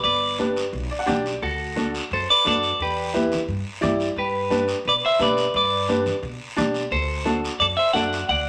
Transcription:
0.04 G1 B4 D5, high conga, long guiro
0.38 D4 G4 B4, high conga, short guiro
0.56 short guiro
0.73 B1, high conga, long guiro
0.91 D5
0.99 F#5
1.06 B1 D4 G4 D5 G5, high conga, low conga, short guiro
1.26 short guiro
1.42 D2 F#4 A4, high conga, long guiro
1.76 D4 F#4 A4, high conga, short guiro
1.94 short guiro
2.11 F#2 A4 C5, high conga, long guiro
2.30 B4 D5
2.45 F#2 D4 F#4 A4 D5, high conga, short guiro
2.63 short guiro
2.79 E2 G4 B4, high conga, long guiro
3.14 E4 G4 B4, high conga, short guiro
3.32 low conga, short guiro
3.48 G2, high conga, long guiro
3.81 G2 E4 G4 D5, high conga, low conga, short guiro
4.00 short guiro
4.16 G2 G4 B4, high conga, long guiro
4.50 D4 G4 B4, high conga, short guiro
4.68 short guiro
4.85 B2 B4 D5, high conga, long guiro
5.05 C5 E5
5.19 B2 D4 G4 B4 D5, high conga, short guiro
5.37 short guiro
5.54 G2 B4 D5, high conga, long guiro
5.88 D4 G4 B4, high conga, short guiro
6.06 low conga, short guiro
6.22 B2, high conga, long guiro
6.57 B2 D4 G4 D5, high conga, low conga, short guiro
6.74 short guiro
6.91 D2 A4 C5, high conga, long guiro
7.25 D4 F#4 A4, high conga, short guiro
7.44 short guiro
7.60 F#2 A4 D5, high conga, long guiro
7.77 C5 E5
7.93 F#2 D4 F#4 A4 D5 F#5, high conga, short guiro
8.13 short guiro
8.29 D2 D5 F#5, high conga, long guiro

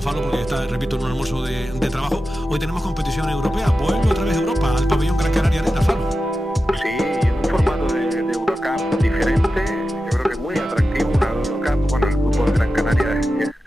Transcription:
Already playing: E1 G3 E4 G4 B4 E5 G5 B5
0.03 shaker
0.07 G3, shaker
0.11 E4 B4
0.33 low bongo
0.47 shaker
0.56 shaker
1.00 shaker
1.22 shaker
1.45 shaker
1.82 low bongo, shaker
1.89 shaker
2.11 low bongo
2.25 shaker
2.34 shaker
2.78 shaker
3.00 shaker
3.23 shaker
3.45 low bongo
3.59 shaker
3.65 E1 G3 E4, kick, shaker
3.69 B4
3.89 open hi-hat, low bongo
3.98 G3 E4
4.03 B4, kick, shaker
4.11 cross-stick, shaker
4.33 open hi-hat
4.55 G1, shaker
4.77 open hi-hat, shaker
4.92 cross-stick
5.00 shaker
5.19 G3 E4 B4, open hi-hat
5.36 low bongo, shaker
5.43 E1 G3 E4, kick, shaker
5.47 B4
5.67 open hi-hat, low bongo
5.78 G3 E4, kick, shaker
5.85 B4, cross-stick, shaker
6.11 open hi-hat
6.33 shaker
6.55 D1, kick, open hi-hat, shaker
6.69 cross-stick
6.77 shaker
6.99 G3 E4 B4, open hi-hat, low bongo
7.13 shaker
7.21 E1 G3 E4, kick, shaker
7.25 B4
7.44 open hi-hat, low bongo
7.54 G3, shaker
7.58 E4, kick
7.62 B4
7.67 cross-stick, shaker
7.89 open hi-hat
8.11 shaker
8.33 open hi-hat, shaker
8.48 cross-stick
8.56 shaker
8.76 G3 E4 B4, open hi-hat
8.92 low bongo, shaker
8.98 E1 G3 E4 B4, kick, shaker
9.22 open hi-hat, low bongo
9.32 G3 E4, shaker
9.37 B4, kick
9.44 cross-stick, shaker
9.66 open hi-hat
9.89 shaker
10.11 kick, open hi-hat, shaker
10.25 cross-stick
10.33 shaker
10.54 G3 E4 E5, open hi-hat, low bongo
10.69 shaker
10.76 D1 G3 D4 C5, kick, shaker
11.00 A4, open hi-hat, low bongo
11.10 G3
11.14 D4 C5, kick, shaker
11.22 cross-stick, shaker
11.44 open hi-hat
11.67 G1, shaker
11.89 C4, open hi-hat, shaker
12.02 cross-stick
12.11 shaker
12.31 G3 D4 C5, open hi-hat
12.47 low bongo, shaker
12.53 D1 G3 D4 C5, kick, shaker
12.78 open hi-hat, low bongo
12.87 G3 D4
12.92 C5, kick, shaker
13.00 cross-stick, shaker
13.23 open hi-hat
13.45 shaker

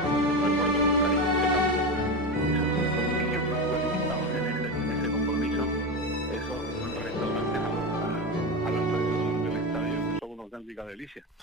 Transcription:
0.03 D2 D3 G3 D4 A4 D5 A5
0.23 G3
0.42 G3 D4
0.61 A4
0.80 D4
1.00 D5
1.17 F#4 A4 F#5 A5
1.58 G3
1.78 D5
1.95 A2 A3 G4 A4
2.16 D4
2.33 D#2 D#3 F#3 B3 F#4 B4 B5
2.55 D#4
2.74 F#3 D#6
2.93 F#4
3.12 F#4 B4 B5
3.32 F#4
3.51 F#3 D#4 B4 D#5 F#5
3.71 B5
3.92 F#3 F#5
4.11 F#4
4.31 D#3 B3 B4
4.52 F#3
4.71 D2 D3 A3 A4 D6
4.92 D4
5.12 A3
5.32 G3
5.52 G4 B4
5.72 A4
5.92 B4 A5 E6
6.14 B5
6.35 A3 D6
6.54 A4
6.74 A2 B4 E6
6.94 A2 A3
7.01 A3
7.05 E4
7.10 A1 A3 D4 D5 G5, tam-tam
7.14 A1 A2 A3 G4 A4
7.54 A3 A4 D5
7.72 A4 A5
7.93 A3 G4 A4 D5 G5
8.13 E4 E5
8.32 A1 E2 A2 A3 F#4 A4 D5 F#5
8.72 A3 A4 D5
9.11 A3 A4 D5
9.49 A1 A2 A3 E4 A4 D5 E5
9.90 A3 A4 D5

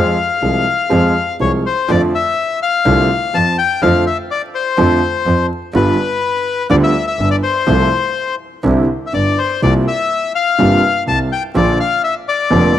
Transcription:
Already playing: F2 F3 G#3 C4 G#4 F5
0.42 C2 C3 F3 G#3 C4 G#4
0.89 F2 F3 G#3 C4 G#4
1.40 C2 C3 F3 G#3 C4 G#4 C#5
1.66 C5
1.88 F2 D3 F3 A3 C4 F4 D5
2.15 E5
2.62 F5
2.85 C2 C3 D3 A3 C4 F4
3.33 F2 F3 A5
3.58 G5
3.82 F2 D3 F3 A3 C4 F4 F5
4.07 E5
4.31 D5
4.55 C5
4.77 F2 D3 F3 A3 C4 F4
5.26 F2 F3
5.74 G1 G2 D3 G3 B3 F4 B4
6.70 D2 D3 G3 B3 F4 D5
6.83 E5
7.07 E5
7.19 G1 G2
7.31 D5
7.43 C5
7.67 C2 C3 F3 A3 F4
8.63 C2 C3 D3 G3 C4 E4
9.06 E5
9.13 G1 G2 D5
9.38 C5
9.62 C2 C3 G3 A#3 F4 D5
9.88 E5
10.35 F5
10.58 G1 G2 C3 G3 A#3 F4
11.06 C2 C3 A5
11.32 G5
11.55 A#1 A#2 D3 F3 A#3 F4 D5
11.80 F5
12.04 E5
12.28 D5
12.50 F1 F2 D3 F3 A#3 F4

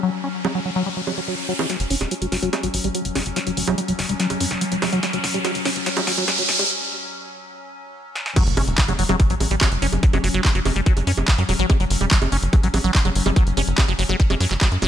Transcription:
Already playing: F#3 C#4, riser
0.03 F#3
0.24 C#4
0.45 F#3, high bongo
0.55 F#3
0.65 F#3
0.76 F#3
0.86 G3
0.97 F#3
1.07 F#3, high bongo
1.18 F#3
1.28 F#3
1.49 F#3
1.59 E3, high bongo
1.70 F#3 C#4, snare, closed hi-hat, riser
1.80 F#1, closed hi-hat
1.90 F#1 C#4, open hi-hat
2.01 E1, snare, closed hi-hat, high bongo
2.11 F#3, closed hi-hat
2.22 F#1 F#3, closed hi-hat
2.32 F#1 F#3, snare, open hi-hat
2.43 F#1 F#3, closed hi-hat
2.53 G3, snare, closed hi-hat, high bongo
2.63 A1 F#3, closed hi-hat
2.74 A1, open hi-hat
2.84 A1 G3, closed hi-hat
2.95 F#3, closed hi-hat
3.05 F#1, closed hi-hat
3.15 F#1 C#4, snare, open hi-hat, high bongo
3.26 F#1, closed hi-hat
3.36 F#3, snare, closed hi-hat
3.47 F#1 F#3, closed hi-hat
3.57 F#1 F#3, open hi-hat
3.68 F#1 F#3, closed hi-hat, high bongo
3.78 G3, closed hi-hat
3.88 F#1 F#3, closed hi-hat
3.99 F#1, snare, open hi-hat
4.09 F#1 G3, closed hi-hat
4.20 F#3, snare, closed hi-hat
4.30 F#1, closed hi-hat, high bongo
4.40 F#2 C#4, open hi-hat
4.51 F#1, snare, closed hi-hat
4.61 F#3, closed hi-hat
4.72 F#1 F#3, closed hi-hat
4.82 F#1 F#3, snare, open hi-hat, high bongo
4.93 F#1 F#3, closed hi-hat
5.03 G3, snare, closed hi-hat
5.13 F#1 F#3, closed hi-hat
5.24 F#1, snare, open hi-hat
5.34 E1 G3, closed hi-hat
5.45 F#3, snare, closed hi-hat, high bongo
5.55 F#1, closed hi-hat
5.65 F#1 C#4, snare, open hi-hat
5.76 F#1, closed hi-hat
5.86 F#3, snare, closed hi-hat
5.97 A1 F#3, closed hi-hat, high bongo
6.07 A1 F#3, snare, open hi-hat
6.18 A1 F#3, closed hi-hat
6.28 G3, snare, closed hi-hat
6.38 F#1 F#3, closed hi-hat
6.49 F#1, snare, open hi-hat
6.59 F#1 G3, closed hi-hat, high bongo
8.15 snare
8.26 snare
8.36 F#3 C#4, kick, closed hi-hat, crash, impact, high bongo
8.47 F#1, closed hi-hat
8.57 F#1 C#4, open hi-hat, high bongo
8.68 E1, closed hi-hat
8.78 F#3, kick, clap, closed hi-hat
8.88 F#1 F#3, closed hi-hat, high bongo
8.99 F#1 F#3, open hi-hat
9.09 F#1 F#3, closed hi-hat, high bongo
9.20 G3, kick, closed hi-hat
9.30 A1 F#3, closed hi-hat
9.40 A1, open hi-hat, high bongo
9.51 A1 G3, closed hi-hat
9.61 F#3, kick, clap, closed hi-hat, high bongo
9.72 F#1, closed hi-hat
9.82 F#1 C#4, open hi-hat
9.92 F#1, closed hi-hat, high bongo
10.03 F#3, kick, closed hi-hat
10.13 F#1 F#3, closed hi-hat, high bongo
10.24 F#1 F#3, open hi-hat
10.34 F#1 F#3, closed hi-hat
10.45 kick, clap, closed hi-hat, high bongo
10.55 F#1 F#3, closed hi-hat
10.65 F#1, open hi-hat, high bongo
10.76 F#1 G3, closed hi-hat
10.86 F#3, kick, closed hi-hat
10.97 F#1, closed hi-hat, high bongo
11.07 F#2 C#4, open hi-hat
11.17 F#1, high bongo
11.28 F#3, kick, clap, closed hi-hat
11.38 F#2 F#3, closed hi-hat
11.49 E1 F#3, open hi-hat, high bongo
11.59 A1 F#3, closed hi-hat
11.70 G3, kick, closed hi-hat, high bongo
11.80 F#1 F#3, closed hi-hat
11.90 F#1, open hi-hat
12.01 E1 G3, closed hi-hat, high bongo
12.11 F#3, kick, clap, closed hi-hat
12.22 F#1, closed hi-hat, high bongo
12.32 F#1 C#4, open hi-hat
12.43 F#1, closed hi-hat
12.53 F#3, kick, closed hi-hat, high bongo
12.63 A1 F#3, closed hi-hat
12.74 A1 F#3, open hi-hat, high bongo
12.84 A1 F#3, closed hi-hat
12.95 G3, kick, clap, closed hi-hat
13.05 F#1 F#3, closed hi-hat, high bongo
13.15 F#1, open hi-hat
13.26 F#1 G3, closed hi-hat, high bongo
13.36 F#3, kick, closed hi-hat
13.47 F#1, closed hi-hat
13.57 F#1 C#4, open hi-hat, high bongo
13.68 F#1, closed hi-hat
13.78 F#3, kick, clap, closed hi-hat, high bongo
13.88 F#1 F#3, closed hi-hat
13.99 F#1 F#3, open hi-hat
14.09 F#1 F#3, closed hi-hat, high bongo
14.20 G3, kick, closed hi-hat
14.30 F#1 F#3, closed hi-hat, high bongo
14.40 F#2 F#3, open hi-hat
14.51 F#1 F#3, clap, closed hi-hat
14.61 F#3, kick, clap, closed hi-hat, high bongo
14.72 F#2, closed hi-hat
14.82 E1 F#3, open hi-hat, high bongo

